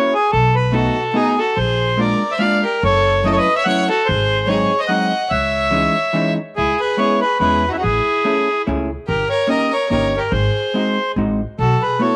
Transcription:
Already playing: hollow-body jazz guitar A#3 C#4 E4 F#4, accordion C#5
0.14 accordion G#4
0.32 upright bass B1, accordion A4
0.55 accordion B4
0.72 hollow-body jazz guitar A3 B3 D#4 F#4, violin F#4, accordion A4
1.14 hollow-body jazz guitar A3 B3 D#4 F#4, violin D#4, accordion G#4
1.39 violin F#4, accordion A4
1.57 upright bass A#1, violin G#4, accordion C5
1.97 hollow-body jazz guitar G#3 A#3 D4 F4, violin A#4, accordion D5
2.32 violin C5, accordion E5
2.39 hollow-body jazz guitar G#3 A#3 D4 F4, violin D5, accordion F5
2.63 violin G4, accordion A#4
2.83 upright bass F#1, violin A4, accordion C#5
3.23 hollow-body jazz guitar F#3 A3 C#4 E4, violin A4, accordion D#5
3.31 violin A4, accordion C#5
3.37 violin B4, accordion D#5
3.56 violin C#5, accordion E5
3.65 hollow-body jazz guitar F#3 A3 C#4 E4, violin C#5, accordion F#5
3.89 violin F#4, accordion A4
4.06 upright bass G#1, violin G#4, accordion C5
4.47 hollow-body jazz guitar F#3 G#3 C4 D#4, violin G#4, accordion C#5
4.80 violin C5, accordion D#5
4.88 hollow-body jazz guitar F#3 G#3 C4 D#4, violin D#5, accordion F#5
5.30 upright bass C#2, violin C#5, accordion E5
5.71 hollow-body jazz guitar E3 G#3 C#4 D#4
6.13 hollow-body jazz guitar E3 G#3 C#4 D#4
6.57 upright bass C#2, violin E4, accordion G#4
6.80 violin G#4, accordion B4
6.97 hollow-body jazz guitar G#3 B3 C#4 E4, violin G#4, accordion C#5
7.21 violin G#4, accordion B4
7.40 upright bass E2, hollow-body jazz guitar G#3 B3 C#4 E4, violin G#4, accordion B4
7.68 violin D#4, accordion F#4
7.72 violin C#4, accordion E4
7.78 violin D#4, accordion F#4
7.83 upright bass A1, violin E4, accordion G#4
8.24 hollow-body jazz guitar A3 C#4 E4 G#4
8.67 upright bass C#2, hollow-body jazz guitar A3 C#4 E4 G#4
9.07 upright bass G1, violin G4, accordion A#4
9.30 violin A#4, accordion C#5
9.47 hollow-body jazz guitar A#3 C#4 D#4 G4, violin A#4, accordion D#5
9.71 violin A#4, accordion C#5
9.89 upright bass G1, hollow-body jazz guitar A#3 C#4 D#4 G4, violin A#4, accordion C#5
10.17 violin G4, accordion A#4
10.31 upright bass G#1, violin G#4, accordion C5
10.74 hollow-body jazz guitar G#3 C4 D#4 F#4
11.16 upright bass A1, hollow-body jazz guitar G#3 C4 D#4 F#4
11.59 upright bass B1, violin F#4, accordion A4
11.82 violin G#4, accordion B4
11.99 hollow-body jazz guitar A3 B3 E4 F#4, violin A4, accordion C#5

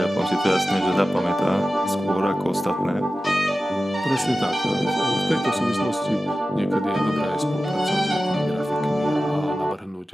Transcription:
Already playing: tuba G2, violin D5
0.21 accordion D4 G4, violin F#5
0.32 accordion A#3 D4 G4
0.44 tuba G1, violin G5
0.67 accordion D4 G4, violin F#5
0.79 accordion A#3 D4 F#4
0.91 tuba G1, violin D5
0.97 violin C5
1.02 violin D5
1.14 accordion D4 A#4, violin D5
1.25 accordion A#3 D4 G4
1.38 tuba G1
1.60 accordion D4 G4
1.72 accordion A#3 D4 G4
1.84 tuba G2
2.07 accordion D4 G4
2.19 accordion A#3 D4 G4
2.30 tuba G1
2.54 accordion D4 G4
2.65 accordion A#3 D4 G4
2.77 tuba G1
3.01 accordion D4 G4
3.13 accordion A#3 D4 G4
3.24 tuba G1, violin D#5
3.48 accordion D4 G4, violin D5
3.59 accordion A#3 D4 G4
3.70 tuba G2
3.94 accordion D4 G4, violin A#5
4.05 accordion A#3 D4 G4
4.16 tuba G1, violin F#5
4.40 accordion D4 G4
4.50 accordion A#3 D4 G4, violin G5
4.63 tuba G1
4.84 accordion D4 A#4, violin G5
4.95 accordion A#3 D4 G4
5.09 tuba G1
5.31 accordion D4 G4
5.42 accordion A#3 D4 G4, violin D#5
5.52 tuba G2, violin D5
5.58 violin D#5
5.77 accordion D4 G4, violin D5
5.90 accordion A#3 D4 G4, violin D5
6.02 tuba G1
6.25 accordion D4 G4
6.37 accordion A#3 D4 G4
6.48 tuba G1
6.70 accordion D4 A#4
6.84 accordion A#3 D4 G4
6.94 tuba D2, trombone D#3, violin D#5
7.18 trombone D3, accordion D4 F#4, violin D5
7.29 accordion A3 D4 F#4
7.41 tuba D3, trombone D#3
7.64 trombone F#3, accordion D4 F#4, violin F#5
7.75 accordion A3 D4 F#4
7.88 tuba D2, trombone G3, violin G5
8.09 trombone F#3, accordion D4 F#4, violin F#5
8.22 accordion A3 D4 F#4
8.33 tuba D2, trombone D3, violin D5
8.57 trombone D3, accordion D4 F#4, violin D5
8.67 accordion A3 D4 F#4
8.80 tuba D2
9.02 accordion D4 F#4
9.13 accordion A3 D4 F#4
9.26 tuba D3
9.47 accordion D4 F#4
9.59 accordion A3 D4 F#4

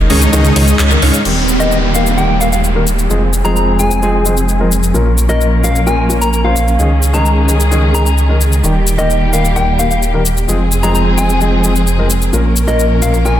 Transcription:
Already playing: string section C#3 D#3 G#3 D#4
0.09 detuned saw bass C#2, grand piano D#3 G#3 C#4 G#4, supersaw synth G#3 C#4 D#4 C#5 D#5, open hi-hat
0.21 closed hi-hat, cabasa
0.32 detuned saw bass C#2, grand piano D#3 G#3 C#4 G#4, supersaw synth G#3 C#4 D#4 C#5 D#5, closed hi-hat, cabasa
0.45 closed hi-hat, cabasa
0.56 detuned saw bass C#2, grand piano D#3 G#3 C#4 G#4, supersaw synth G#3 C#4 D#4 C#5 D#5, open hi-hat
0.68 closed hi-hat, cabasa
0.79 detuned saw bass C#2, supersaw synth G#3 C#4 D#4 C#5 D#5, clap, closed hi-hat, cabasa
0.90 grand piano D#3 G#3 C#4 A#4, closed hi-hat, cabasa
1.02 detuned saw bass C#2, supersaw synth G#3 C#4 D#4 C#5 F5, open hi-hat
1.14 closed hi-hat, cabasa
1.25 detuned saw bass D#1, grand piano D#3 G3 A#3 G4, string section D#3 G3 A#3 G4, crash, downlifter, cabasa
1.49 cabasa
1.59 grand piano D#3 G3 A#3 G4, soft synth lead D#5, cabasa
1.72 cabasa
1.94 grand piano D#3 G3 A#3 G4, soft synth lead F5, cabasa
2.06 cabasa
2.17 grand piano D#3 G3 A#3 G4, soft synth lead G5, cabasa
2.40 grand piano D#3 G3 A#3 G4, soft synth lead F5, cabasa
2.52 soft synth lead F5, cabasa
2.64 cabasa
2.75 grand piano D#3 G3 A#3 A#4
2.87 cabasa
2.99 cabasa
3.09 detuned saw bass F1, grand piano F3 G#3 C4 G#4, string section F3 G#3 C4 G#4, cabasa
3.33 cabasa
3.44 grand piano F3 G#3 C4 G#4, soft synth lead A#5, cabasa
3.56 soft synth lead A#5, cabasa
3.79 grand piano F3 G#3 C4 G#4, soft synth lead G#5, cabasa
3.91 cabasa
4.02 grand piano F3 G#3 C4 G#4, cabasa
4.25 grand piano F3 G#3 C4 G#4, cabasa
4.37 cabasa
4.49 cabasa
4.59 grand piano F3 G#3 C4 A#4
4.72 cabasa
4.83 cabasa
4.94 detuned saw bass A#1, grand piano A#2 F3 A#3 C#4 A#4, string section A#3 C#4 A#4, cabasa
5.18 cabasa
5.29 grand piano A#2 F3 A#3 C#4 A#4, soft synth lead D#5, cabasa
5.41 cabasa
5.63 grand piano A#2 F3 A#3 C#4 A#4, soft synth lead F5, cabasa
5.76 cabasa
5.86 grand piano A#2 F3 A#3 C#4 A#4, soft synth lead G#5, cabasa
6.09 grand piano A#2 F3 A#3 C#4 A#4, cabasa
6.21 soft synth lead A#5, cabasa
6.33 soft synth lead A#5, cabasa
6.44 grand piano A#2 F3 A#3 C#4 C5, soft synth lead F5
6.56 cabasa
6.68 cabasa
6.79 detuned saw bass C#2, grand piano D#3 G#3 C#4 G#4, string section D#3 G#3 G#4, cabasa
7.03 cabasa
7.13 grand piano D#3 G#3 C#4 G#4, soft synth lead A#5, cabasa
7.26 cabasa
7.48 grand piano D#3 G#3 C#4 G#4, cabasa
7.60 cabasa
7.71 grand piano D#3 G#3 C#4 G#4, cabasa
7.94 grand piano D#3 G#3 C#4 G#4, soft synth lead A#5, cabasa
8.06 soft synth lead A#5, cabasa
8.18 cabasa
8.29 grand piano D#3 G#3 C#4 A#4
8.41 cabasa
8.53 cabasa
8.63 detuned saw bass D#1, grand piano D#3 G3 A#3 G4, string section G3 A#3 G4, cabasa
8.87 cabasa
8.98 grand piano D#3 G3 A#3 G4, soft synth lead D#5, cabasa
9.10 cabasa
9.33 grand piano D#3 G3 A#3 G4, soft synth lead F5, cabasa
9.45 cabasa
9.56 grand piano D#3 G3 A#3 G4, soft synth lead G5, cabasa
9.79 grand piano D#3 G3 A#3 G4, soft synth lead F5, cabasa
9.91 soft synth lead F5, cabasa
10.03 cabasa
10.13 grand piano D#3 G3 A#3 A#4
10.26 cabasa
10.37 cabasa
10.48 detuned saw bass F1, grand piano F3 G#3 C4 G#4, string section F3 G#3 C4 G#4, cabasa
10.72 cabasa
10.82 grand piano F3 G#3 C4 G#4, soft synth lead A#5, cabasa
10.95 soft synth lead A#5, cabasa
11.17 grand piano F3 G#3 C4 G#4, soft synth lead G#5, cabasa
11.30 cabasa
11.40 grand piano F3 G#3 C4 G#4, cabasa
11.63 grand piano F3 G#3 C4 G#4, cabasa
11.76 cabasa
11.87 cabasa
11.98 grand piano F3 G#3 C4 A#4
12.10 cabasa
12.22 cabasa
12.33 detuned saw bass A#1, grand piano A#2 F3 A#3 C#4 A#4, string section F3 A#3 C#4 A#4, cabasa
12.56 cabasa
12.67 grand piano A#2 F3 A#3 C#4 A#4, soft synth lead D#5, cabasa
12.80 cabasa
13.02 grand piano A#2 F3 A#3 C#4 A#4, soft synth lead F5, cabasa
13.14 cabasa
13.25 grand piano A#2 F3 A#3 C#4 A#4, soft synth lead G#5, cabasa

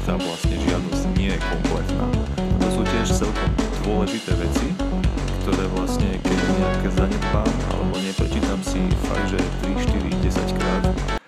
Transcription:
Already playing: detuned saw bass F#1
0.08 reed electric piano F#3
0.19 reed electric piano C#4, open hi-hat
0.43 reed electric piano E4, kick, ride
0.56 detuned saw bass C#2
0.67 detuned saw bass A1, reed electric piano C#4, snare, ride
0.80 reed electric piano F#3
0.92 detuned saw bass F#1, reed electric piano C#4, ride
1.05 reed electric piano F#3
1.16 detuned saw bass F#1, kick, ride
1.29 snare
1.41 horn section B3 C#4 E4 F#4 B4, ride
1.52 ride
1.64 snare, ride
1.77 ride
1.89 reed electric piano C#4, ride
2.01 reed electric piano B3
2.13 detuned saw bass C#2, reed electric piano A3, kick, ride
2.26 ride
2.37 detuned saw bass E1, reed electric piano F#3, ride
2.51 detuned saw bass F#1, kick
2.60 reed electric piano F#3, snare, ride
2.74 ride
2.86 horn section A3 C#4 E4 F#4 A4, ride
3.10 detuned saw bass F#1, reed electric piano F#3, kick, ride
3.22 snare
3.34 horn section A3 C#4 E4 F#4 A4, ride
3.47 kick
3.58 reed electric piano A3, snare, ride
3.72 snare
3.84 ride
3.95 reed electric piano F#3
4.07 reed electric piano C#4, open hi-hat
4.31 reed electric piano E4, kick, ride
4.44 detuned saw bass C#2
4.55 detuned saw bass A1, reed electric piano C#4, snare, ride
4.68 reed electric piano F#3
4.79 detuned saw bass F#1, reed electric piano C#4, ride
4.92 reed electric piano F#3
5.04 detuned saw bass F#1, kick, ride
5.17 snare
5.28 ride
5.41 ride
5.52 snare, ride
5.64 ride
5.76 reed electric piano C#4, ride
5.88 reed electric piano B3
6.00 detuned saw bass E1, reed electric piano A3, kick, ride
6.13 ride
6.25 detuned saw bass F#1, reed electric piano F#3, snare, ride
6.31 snare, ride
6.37 horn section B3 C#4 E4 F#4 B4, snare, ride
6.42 snare, ride
6.48 reed electric piano F#3, snare, ride
6.61 horn section C#4 E4 F#4 C#5, ride
6.74 ride
6.97 detuned saw bass F#1, reed electric piano F#3, kick, ride
7.10 snare
7.21 horn section A3 C#4 E4 F#4 A4, ride
7.33 kick
7.45 reed electric piano A3, snare, ride
7.59 snare
7.70 ride
7.82 reed electric piano F#3
7.94 reed electric piano C#4, open hi-hat
8.18 reed electric piano E4, kick, ride
8.31 detuned saw bass C#2
8.42 detuned saw bass A1, reed electric piano C#4, snare, ride
8.55 reed electric piano F#3
8.66 detuned saw bass F#1, reed electric piano C#4, ride
8.79 reed electric piano F#3
8.91 detuned saw bass F#1, kick, ride
9.03 snare
9.14 horn section B3 C#4 E4 F#4 B4, ride
9.28 ride
9.38 snare, ride
9.52 ride
9.63 reed electric piano C#4, ride
9.76 reed electric piano B3
9.87 detuned saw bass C#2, reed electric piano A3, kick, ride
10.00 ride
10.12 detuned saw bass E1, reed electric piano F#3, ride
10.23 detuned saw bass F#1, kick
10.35 reed electric piano F#3, snare, ride
10.48 ride
10.60 horn section A3 C#4 E4 F#4 A4, ride
10.84 detuned saw bass F#1, reed electric piano F#3, kick, ride
10.96 snare
11.08 horn section A3 C#4 E4 F#4 A4, ride

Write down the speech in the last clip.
tá vlastne žiadosť nie je kompletná. Toto sú tiež celkom dôležité veci, ktoré vlastne keď nejak zanedbám alebo neprečítam si fakt, že 3, 4, 10 krát